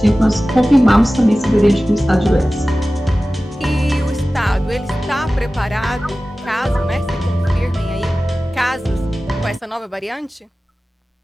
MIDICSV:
0, 0, Header, 1, 8, 480
1, 0, Start_track
1, 0, Key_signature, 1, "major"
1, 0, Tempo, 549451
1, 61, Time_signature, 4, 2, 24, 8
1, 8378, End_track
2, 0, Start_track
2, 0, Title_t, "Kalimba"
2, 0, Program_c, 0, 108
2, 69, Note_on_c, 0, 76, 98
2, 292, Note_off_c, 0, 76, 0
2, 429, Note_on_c, 0, 74, 74
2, 757, Note_off_c, 0, 74, 0
2, 1259, Note_on_c, 0, 72, 88
2, 1383, Note_off_c, 0, 72, 0
2, 1740, Note_on_c, 0, 72, 74
2, 1863, Note_off_c, 0, 72, 0
2, 1978, Note_on_c, 0, 78, 101
2, 2204, Note_off_c, 0, 78, 0
2, 2347, Note_on_c, 0, 74, 69
2, 2673, Note_off_c, 0, 74, 0
2, 3171, Note_on_c, 0, 72, 87
2, 3297, Note_off_c, 0, 72, 0
2, 3670, Note_on_c, 0, 72, 68
2, 3787, Note_off_c, 0, 72, 0
2, 3906, Note_on_c, 0, 78, 84
2, 4128, Note_off_c, 0, 78, 0
2, 4284, Note_on_c, 0, 74, 59
2, 4602, Note_off_c, 0, 74, 0
2, 5090, Note_on_c, 0, 71, 72
2, 5217, Note_off_c, 0, 71, 0
2, 5567, Note_on_c, 0, 71, 67
2, 5696, Note_off_c, 0, 71, 0
2, 5805, Note_on_c, 0, 77, 79
2, 6038, Note_off_c, 0, 77, 0
2, 6187, Note_on_c, 0, 74, 62
2, 6515, Note_off_c, 0, 74, 0
2, 7011, Note_on_c, 0, 72, 73
2, 7139, Note_off_c, 0, 72, 0
2, 7495, Note_on_c, 0, 72, 63
2, 7622, Note_off_c, 0, 72, 0
2, 7733, Note_on_c, 0, 76, 80
2, 7964, Note_off_c, 0, 76, 0
2, 8101, Note_on_c, 0, 74, 65
2, 8378, Note_off_c, 0, 74, 0
2, 8378, End_track
3, 0, Start_track
3, 0, Title_t, "Analog synth pad"
3, 0, Program_c, 1, 89
3, 0, Note_on_c, 1, 76, 66
3, 0, Note_on_c, 1, 81, 78
3, 52, Note_on_c, 1, 72, 70
3, 58, Note_on_c, 1, 67, 78
3, 1940, Note_off_c, 1, 76, 0
3, 1955, Note_off_c, 1, 67, 0
3, 1975, Note_on_c, 1, 74, 65
3, 1979, Note_on_c, 1, 66, 74
3, 3853, Note_off_c, 1, 72, 0
3, 3853, Note_off_c, 1, 81, 0
3, 3874, Note_off_c, 1, 74, 0
3, 3876, Note_off_c, 1, 66, 0
3, 8378, End_track
4, 0, Start_track
4, 0, Title_t, "Synth keys"
4, 0, Program_c, 2, 88
4, 788, Note_on_c, 2, 60, 85
4, 1510, Note_on_c, 2, 64, 90
4, 1523, Note_off_c, 2, 60, 0
4, 1979, Note_on_c, 2, 66, 107
4, 1996, Note_off_c, 2, 64, 0
4, 3380, Note_off_c, 2, 66, 0
4, 4404, Note_on_c, 2, 67, 67
4, 5343, Note_on_c, 2, 71, 76
4, 5378, Note_off_c, 2, 67, 0
4, 5810, Note_on_c, 2, 74, 92
4, 5833, Note_off_c, 2, 71, 0
4, 6739, Note_off_c, 2, 74, 0
4, 6774, Note_on_c, 2, 76, 83
4, 7462, Note_off_c, 2, 76, 0
4, 8378, End_track
5, 0, Start_track
5, 0, Title_t, "Tine electric piano"
5, 0, Program_c, 3, 4
5, 0, Control_c, 3, 64, 127
5, 35, Note_on_c, 3, 55, 83
5, 52, Note_on_c, 3, 60, 78
5, 58, Note_on_c, 3, 64, 77
5, 73, Control_c, 3, 64, 0
5, 77, Note_on_c, 3, 69, 93
5, 251, Control_c, 3, 64, 127
5, 1927, Note_off_c, 3, 55, 0
5, 1936, Note_off_c, 3, 60, 0
5, 1939, Note_off_c, 3, 64, 0
5, 1949, Note_off_c, 3, 69, 0
5, 1960, Note_on_c, 3, 54, 71
5, 1978, Note_on_c, 3, 60, 60
5, 1985, Control_c, 3, 64, 0
5, 1993, Note_on_c, 3, 62, 62
5, 2004, Note_on_c, 3, 69, 79
5, 2113, Control_c, 3, 64, 127
5, 3141, Note_off_c, 3, 54, 0
5, 3151, Note_off_c, 3, 60, 0
5, 3158, Note_off_c, 3, 62, 0
5, 3160, Note_on_c, 3, 54, 58
5, 3164, Note_off_c, 3, 69, 0
5, 3166, Note_on_c, 3, 60, 55
5, 3175, Note_on_c, 3, 62, 56
5, 3178, Note_on_c, 3, 69, 67
5, 3872, Note_on_c, 3, 55, 74
5, 3886, Note_off_c, 3, 54, 0
5, 3888, Note_on_c, 3, 59, 61
5, 3889, Note_off_c, 3, 60, 0
5, 3894, Note_off_c, 3, 62, 0
5, 3895, Note_off_c, 3, 69, 0
5, 3903, Note_on_c, 3, 78, 63
5, 3905, Control_c, 3, 64, 0
5, 3918, Note_on_c, 3, 69, 78
5, 4049, Control_c, 3, 64, 127
5, 5769, Note_off_c, 3, 55, 0
5, 5777, Note_off_c, 3, 59, 0
5, 5785, Note_off_c, 3, 78, 0
5, 5790, Note_on_c, 3, 55, 60
5, 5792, Note_off_c, 3, 69, 0
5, 5803, Note_on_c, 3, 64, 52
5, 5824, Control_c, 3, 64, 0
5, 5824, Note_on_c, 3, 65, 57
5, 5837, Note_on_c, 3, 69, 68
5, 6006, Control_c, 3, 64, 127
5, 7691, Note_off_c, 3, 55, 0
5, 7698, Note_off_c, 3, 64, 0
5, 7708, Note_off_c, 3, 65, 0
5, 7714, Note_off_c, 3, 69, 0
5, 7719, Note_on_c, 3, 55, 69
5, 7733, Note_on_c, 3, 60, 65
5, 7745, Note_on_c, 3, 64, 64
5, 7748, Control_c, 3, 64, 0
5, 7763, Note_on_c, 3, 69, 80
5, 7905, Control_c, 3, 64, 127
5, 8378, Note_off_c, 3, 55, 0
5, 8378, Note_off_c, 3, 60, 0
5, 8378, Note_off_c, 3, 64, 0
5, 8378, Note_off_c, 3, 69, 0
5, 8378, End_track
6, 0, Start_track
6, 0, Title_t, "Clean electric guitar"
6, 0, Program_c, 4, 27
6, 0, Note_on_c, 4, 57, 58
6, 0, Note_on_c, 4, 64, 65
6, 0, Note_on_c, 4, 67, 71
6, 48, Note_on_c, 4, 45, 87
6, 301, Note_off_c, 4, 57, 0
6, 305, Note_on_c, 4, 60, 61
6, 542, Note_off_c, 4, 64, 0
6, 545, Note_on_c, 4, 64, 70
6, 775, Note_off_c, 4, 60, 0
6, 778, Note_on_c, 4, 60, 62
6, 1022, Note_on_c, 4, 55, 67
6, 1260, Note_off_c, 4, 60, 0
6, 1263, Note_on_c, 4, 60, 58
6, 1498, Note_off_c, 4, 55, 0
6, 1510, Note_on_c, 4, 55, 59
6, 1690, Note_off_c, 4, 67, 0
6, 1731, Note_off_c, 4, 60, 0
6, 1734, Note_on_c, 4, 60, 61
6, 1969, Note_off_c, 4, 45, 0
6, 1976, Note_on_c, 4, 50, 91
6, 2031, Note_off_c, 4, 64, 0
6, 2035, Note_off_c, 4, 55, 0
6, 2209, Note_off_c, 4, 60, 0
6, 2213, Note_on_c, 4, 60, 60
6, 2465, Note_on_c, 4, 66, 68
6, 2689, Note_off_c, 4, 60, 0
6, 2699, Note_on_c, 4, 60, 62
6, 2943, Note_on_c, 4, 57, 60
6, 3163, Note_off_c, 4, 60, 0
6, 3173, Note_on_c, 4, 60, 56
6, 3414, Note_off_c, 4, 57, 0
6, 3418, Note_on_c, 4, 57, 58
6, 3646, Note_off_c, 4, 60, 0
6, 3657, Note_on_c, 4, 60, 56
6, 3896, Note_off_c, 4, 57, 0
6, 3899, Note_on_c, 4, 55, 73
6, 3947, Note_off_c, 4, 60, 0
6, 4133, Note_on_c, 4, 59, 56
6, 4607, Note_off_c, 4, 59, 0
6, 4617, Note_on_c, 4, 59, 47
6, 5033, Note_off_c, 4, 50, 0
6, 5087, Note_off_c, 4, 59, 0
6, 5098, Note_on_c, 4, 59, 47
6, 5334, Note_off_c, 4, 66, 0
6, 5338, Note_on_c, 4, 66, 52
6, 5559, Note_off_c, 4, 59, 0
6, 5570, Note_on_c, 4, 59, 48
6, 5811, Note_off_c, 4, 55, 0
6, 5814, Note_on_c, 4, 53, 74
6, 5865, Note_off_c, 4, 59, 0
6, 5869, Note_off_c, 4, 66, 0
6, 6054, Note_on_c, 4, 57, 52
6, 6289, Note_on_c, 4, 64, 51
6, 6540, Note_off_c, 4, 57, 0
6, 6543, Note_on_c, 4, 57, 51
6, 6770, Note_off_c, 4, 64, 0
6, 6774, Note_on_c, 4, 64, 50
6, 7006, Note_off_c, 4, 57, 0
6, 7009, Note_on_c, 4, 57, 50
6, 7250, Note_off_c, 4, 64, 0
6, 7254, Note_on_c, 4, 64, 52
6, 7493, Note_off_c, 4, 57, 0
6, 7496, Note_on_c, 4, 57, 51
6, 7732, Note_on_c, 4, 45, 73
6, 7738, Note_off_c, 4, 53, 0
6, 7975, Note_on_c, 4, 55, 56
6, 8001, Note_off_c, 4, 57, 0
6, 8212, Note_on_c, 4, 60, 56
6, 8378, Note_off_c, 4, 45, 0
6, 8378, Note_off_c, 4, 55, 0
6, 8378, Note_off_c, 4, 60, 0
6, 8378, Note_off_c, 4, 64, 0
6, 8378, End_track
7, 0, Start_track
7, 0, Title_t, "Fingered electric bass"
7, 0, Program_c, 5, 33
7, 55, Note_on_c, 5, 33, 109
7, 249, Note_off_c, 5, 33, 0
7, 304, Note_on_c, 5, 33, 95
7, 685, Note_off_c, 5, 33, 0
7, 774, Note_on_c, 5, 36, 82
7, 1073, Note_off_c, 5, 36, 0
7, 1272, Note_on_c, 5, 33, 91
7, 1649, Note_off_c, 5, 33, 0
7, 1742, Note_on_c, 5, 37, 96
7, 1931, Note_off_c, 5, 37, 0
7, 1972, Note_on_c, 5, 38, 118
7, 2165, Note_off_c, 5, 38, 0
7, 2218, Note_on_c, 5, 38, 87
7, 2600, Note_off_c, 5, 38, 0
7, 2685, Note_on_c, 5, 42, 80
7, 2986, Note_off_c, 5, 42, 0
7, 3179, Note_on_c, 5, 38, 87
7, 3561, Note_off_c, 5, 38, 0
7, 3659, Note_on_c, 5, 30, 87
7, 3848, Note_off_c, 5, 30, 0
7, 3898, Note_on_c, 5, 31, 98
7, 4194, Note_off_c, 5, 31, 0
7, 4267, Note_on_c, 5, 33, 71
7, 4353, Note_off_c, 5, 33, 0
7, 4373, Note_on_c, 5, 43, 85
7, 4565, Note_off_c, 5, 43, 0
7, 4606, Note_on_c, 5, 31, 78
7, 4801, Note_off_c, 5, 31, 0
7, 4856, Note_on_c, 5, 35, 79
7, 5047, Note_off_c, 5, 35, 0
7, 5092, Note_on_c, 5, 31, 71
7, 5477, Note_off_c, 5, 31, 0
7, 5818, Note_on_c, 5, 29, 92
7, 6115, Note_off_c, 5, 29, 0
7, 6182, Note_on_c, 5, 31, 70
7, 6271, Note_off_c, 5, 31, 0
7, 6287, Note_on_c, 5, 41, 93
7, 6483, Note_off_c, 5, 41, 0
7, 6527, Note_on_c, 5, 29, 74
7, 6723, Note_off_c, 5, 29, 0
7, 6777, Note_on_c, 5, 33, 79
7, 6969, Note_off_c, 5, 33, 0
7, 7008, Note_on_c, 5, 29, 76
7, 7396, Note_off_c, 5, 29, 0
7, 7735, Note_on_c, 5, 33, 91
7, 8035, Note_off_c, 5, 33, 0
7, 8107, Note_on_c, 5, 36, 73
7, 8195, Note_off_c, 5, 36, 0
7, 8210, Note_on_c, 5, 45, 90
7, 8378, Note_off_c, 5, 45, 0
7, 8378, End_track
8, 0, Start_track
8, 0, Title_t, "Drums"
8, 57, Note_on_c, 9, 36, 112
8, 59, Note_on_c, 9, 42, 85
8, 59, Note_on_c, 9, 82, 82
8, 145, Note_off_c, 9, 36, 0
8, 146, Note_off_c, 9, 42, 0
8, 146, Note_off_c, 9, 82, 0
8, 184, Note_on_c, 9, 82, 63
8, 271, Note_off_c, 9, 82, 0
8, 283, Note_on_c, 9, 42, 51
8, 283, Note_on_c, 9, 82, 53
8, 371, Note_off_c, 9, 42, 0
8, 371, Note_off_c, 9, 82, 0
8, 429, Note_on_c, 9, 37, 96
8, 431, Note_on_c, 9, 82, 50
8, 517, Note_off_c, 9, 37, 0
8, 518, Note_off_c, 9, 82, 0
8, 552, Note_on_c, 9, 42, 82
8, 552, Note_on_c, 9, 82, 81
8, 640, Note_off_c, 9, 42, 0
8, 640, Note_off_c, 9, 82, 0
8, 669, Note_on_c, 9, 82, 53
8, 756, Note_off_c, 9, 82, 0
8, 772, Note_on_c, 9, 36, 102
8, 775, Note_on_c, 9, 42, 57
8, 775, Note_on_c, 9, 82, 58
8, 790, Note_on_c, 9, 37, 90
8, 859, Note_off_c, 9, 36, 0
8, 862, Note_off_c, 9, 42, 0
8, 862, Note_off_c, 9, 82, 0
8, 878, Note_off_c, 9, 37, 0
8, 895, Note_on_c, 9, 82, 49
8, 983, Note_off_c, 9, 82, 0
8, 1003, Note_on_c, 9, 42, 77
8, 1003, Note_on_c, 9, 82, 78
8, 1090, Note_off_c, 9, 42, 0
8, 1090, Note_off_c, 9, 82, 0
8, 1143, Note_on_c, 9, 82, 47
8, 1230, Note_off_c, 9, 82, 0
8, 1258, Note_on_c, 9, 37, 97
8, 1262, Note_on_c, 9, 42, 57
8, 1262, Note_on_c, 9, 82, 53
8, 1345, Note_off_c, 9, 37, 0
8, 1350, Note_off_c, 9, 42, 0
8, 1350, Note_off_c, 9, 82, 0
8, 1382, Note_on_c, 9, 82, 47
8, 1470, Note_off_c, 9, 82, 0
8, 1483, Note_on_c, 9, 42, 83
8, 1483, Note_on_c, 9, 82, 79
8, 1570, Note_off_c, 9, 42, 0
8, 1570, Note_off_c, 9, 82, 0
8, 1627, Note_on_c, 9, 82, 49
8, 1715, Note_off_c, 9, 82, 0
8, 1730, Note_on_c, 9, 42, 50
8, 1730, Note_on_c, 9, 82, 49
8, 1817, Note_off_c, 9, 42, 0
8, 1817, Note_off_c, 9, 82, 0
8, 1861, Note_on_c, 9, 82, 59
8, 1948, Note_off_c, 9, 82, 0
8, 1971, Note_on_c, 9, 42, 79
8, 1971, Note_on_c, 9, 82, 82
8, 1973, Note_on_c, 9, 36, 106
8, 2059, Note_off_c, 9, 42, 0
8, 2059, Note_off_c, 9, 82, 0
8, 2060, Note_off_c, 9, 36, 0
8, 2093, Note_on_c, 9, 82, 65
8, 2181, Note_off_c, 9, 82, 0
8, 2199, Note_on_c, 9, 42, 54
8, 2199, Note_on_c, 9, 82, 53
8, 2286, Note_off_c, 9, 42, 0
8, 2286, Note_off_c, 9, 82, 0
8, 2341, Note_on_c, 9, 37, 91
8, 2343, Note_on_c, 9, 82, 51
8, 2429, Note_off_c, 9, 37, 0
8, 2430, Note_off_c, 9, 82, 0
8, 2465, Note_on_c, 9, 42, 81
8, 2465, Note_on_c, 9, 82, 83
8, 2552, Note_off_c, 9, 42, 0
8, 2552, Note_off_c, 9, 82, 0
8, 2580, Note_on_c, 9, 82, 52
8, 2668, Note_off_c, 9, 82, 0
8, 2681, Note_on_c, 9, 42, 55
8, 2681, Note_on_c, 9, 82, 54
8, 2686, Note_on_c, 9, 36, 107
8, 2697, Note_on_c, 9, 37, 89
8, 2769, Note_off_c, 9, 42, 0
8, 2769, Note_off_c, 9, 82, 0
8, 2773, Note_off_c, 9, 36, 0
8, 2784, Note_off_c, 9, 37, 0
8, 2809, Note_on_c, 9, 82, 47
8, 2896, Note_off_c, 9, 82, 0
8, 2919, Note_on_c, 9, 42, 74
8, 2919, Note_on_c, 9, 82, 76
8, 3007, Note_off_c, 9, 42, 0
8, 3007, Note_off_c, 9, 82, 0
8, 3070, Note_on_c, 9, 82, 48
8, 3157, Note_off_c, 9, 82, 0
8, 3180, Note_on_c, 9, 37, 92
8, 3185, Note_on_c, 9, 42, 56
8, 3185, Note_on_c, 9, 82, 61
8, 3268, Note_off_c, 9, 37, 0
8, 3272, Note_off_c, 9, 42, 0
8, 3272, Note_off_c, 9, 82, 0
8, 3302, Note_on_c, 9, 82, 44
8, 3389, Note_off_c, 9, 82, 0
8, 3404, Note_on_c, 9, 42, 86
8, 3404, Note_on_c, 9, 82, 82
8, 3425, Note_on_c, 9, 37, 92
8, 3491, Note_off_c, 9, 42, 0
8, 3491, Note_off_c, 9, 82, 0
8, 3513, Note_off_c, 9, 37, 0
8, 3556, Note_on_c, 9, 82, 49
8, 3643, Note_off_c, 9, 82, 0
8, 3657, Note_on_c, 9, 42, 54
8, 3657, Note_on_c, 9, 82, 50
8, 3744, Note_off_c, 9, 42, 0
8, 3744, Note_off_c, 9, 82, 0
8, 3801, Note_on_c, 9, 82, 58
8, 3888, Note_off_c, 9, 82, 0
8, 3898, Note_on_c, 9, 36, 95
8, 3906, Note_on_c, 9, 42, 72
8, 3986, Note_off_c, 9, 36, 0
8, 3993, Note_off_c, 9, 42, 0
8, 4132, Note_on_c, 9, 42, 44
8, 4219, Note_off_c, 9, 42, 0
8, 4275, Note_on_c, 9, 37, 80
8, 4362, Note_off_c, 9, 37, 0
8, 4390, Note_on_c, 9, 42, 70
8, 4477, Note_off_c, 9, 42, 0
8, 4607, Note_on_c, 9, 36, 96
8, 4607, Note_on_c, 9, 42, 45
8, 4623, Note_on_c, 9, 37, 70
8, 4694, Note_off_c, 9, 36, 0
8, 4694, Note_off_c, 9, 42, 0
8, 4710, Note_off_c, 9, 37, 0
8, 4840, Note_on_c, 9, 42, 62
8, 4927, Note_off_c, 9, 42, 0
8, 5100, Note_on_c, 9, 37, 74
8, 5104, Note_on_c, 9, 42, 51
8, 5187, Note_off_c, 9, 37, 0
8, 5192, Note_off_c, 9, 42, 0
8, 5319, Note_on_c, 9, 42, 73
8, 5407, Note_off_c, 9, 42, 0
8, 5571, Note_on_c, 9, 42, 45
8, 5658, Note_off_c, 9, 42, 0
8, 5812, Note_on_c, 9, 36, 99
8, 5814, Note_on_c, 9, 42, 71
8, 5900, Note_off_c, 9, 36, 0
8, 5901, Note_off_c, 9, 42, 0
8, 6047, Note_on_c, 9, 42, 43
8, 6134, Note_off_c, 9, 42, 0
8, 6192, Note_on_c, 9, 37, 81
8, 6279, Note_off_c, 9, 37, 0
8, 6302, Note_on_c, 9, 42, 73
8, 6389, Note_off_c, 9, 42, 0
8, 6528, Note_on_c, 9, 36, 96
8, 6535, Note_on_c, 9, 42, 46
8, 6551, Note_on_c, 9, 37, 76
8, 6615, Note_off_c, 9, 36, 0
8, 6623, Note_off_c, 9, 42, 0
8, 6639, Note_off_c, 9, 37, 0
8, 6763, Note_on_c, 9, 42, 62
8, 6850, Note_off_c, 9, 42, 0
8, 7016, Note_on_c, 9, 37, 81
8, 7021, Note_on_c, 9, 42, 50
8, 7103, Note_off_c, 9, 37, 0
8, 7108, Note_off_c, 9, 42, 0
8, 7241, Note_on_c, 9, 42, 72
8, 7328, Note_off_c, 9, 42, 0
8, 7490, Note_on_c, 9, 42, 42
8, 7577, Note_off_c, 9, 42, 0
8, 7737, Note_on_c, 9, 36, 91
8, 7738, Note_on_c, 9, 42, 71
8, 7824, Note_off_c, 9, 36, 0
8, 7826, Note_off_c, 9, 42, 0
8, 7975, Note_on_c, 9, 42, 49
8, 8063, Note_off_c, 9, 42, 0
8, 8122, Note_on_c, 9, 37, 79
8, 8209, Note_off_c, 9, 37, 0
8, 8235, Note_on_c, 9, 42, 73
8, 8322, Note_off_c, 9, 42, 0
8, 8378, End_track
0, 0, End_of_file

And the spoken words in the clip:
tempo nós confirmarmos também essa variante aqui no estado de Goiás. E o estado, ele está preparado caso, né, se confirmem aí casos com essa nova variante?